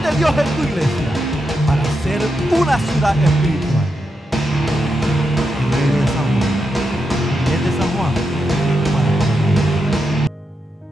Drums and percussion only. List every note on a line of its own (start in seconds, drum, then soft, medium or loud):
0.11 kick loud
0.11 snare loud
0.11 ride loud
0.29 kick loud
0.29 ride medium
0.46 snare loud
0.46 ride loud
0.63 kick loud
0.63 ride medium
0.81 snare loud
0.81 ride medium
0.98 kick loud
0.98 ride medium
1.15 snare loud
1.15 ride medium
1.33 kick loud
1.33 ride medium
1.49 kick loud
1.49 snare loud
1.49 ride loud
1.67 kick loud
1.67 ride medium
1.84 snare loud
1.84 ride loud
2.02 kick loud
2.02 ride medium
2.20 snare loud
2.20 ride loud
2.38 kick loud
2.38 ride medium
2.55 snare loud
2.55 ride medium
2.72 kick loud
2.72 ride medium
2.88 kick loud
2.88 snare loud
2.88 ride medium
3.09 kick loud
3.09 ride medium
3.26 snare loud
3.26 ride medium
3.44 kick loud
3.44 ride medium
3.62 kick loud
3.62 crash loud
4.32 kick loud
4.32 snare loud
4.32 crash loud
4.68 kick loud
4.68 snare loud
4.68 open hi-hat medium
5.02 kick loud
5.02 snare loud
5.02 open hi-hat medium
5.37 kick loud
5.37 snare loud
5.37 open hi-hat medium
5.72 kick loud
5.72 snare loud
5.72 open hi-hat medium
6.07 kick loud
6.07 snare loud
6.07 open hi-hat medium
6.41 kick loud
6.41 snare loud
6.41 open hi-hat medium
6.75 kick loud
6.75 snare loud
6.75 open hi-hat medium
7.10 kick loud
7.10 snare loud
7.10 crash loud
7.46 kick loud
7.46 snare loud
7.46 open hi-hat medium
7.81 kick loud
7.81 snare loud
7.81 open hi-hat medium
8.16 kick loud
8.16 snare loud
8.16 open hi-hat medium
8.50 kick loud
8.50 snare loud
8.50 open hi-hat medium
8.85 kick loud
8.85 snare loud
8.85 open hi-hat medium
9.21 kick loud
9.21 snare loud
9.21 open hi-hat medium
9.56 kick loud
9.56 snare loud
9.56 open hi-hat medium
9.93 kick loud
9.93 snare loud
9.93 crash loud